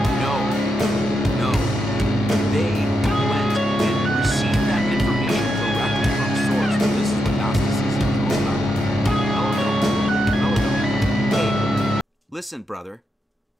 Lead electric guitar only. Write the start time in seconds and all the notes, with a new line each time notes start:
Already playing: G#4
3.06 G#4
3.55 C#5
4.05 F#5
4.31 G#5
4.78 B5
5.29 G#5
9.07 G#4
9.58 C#5
10.08 F#5
10.33 G#5
10.84 B5
11.33 E5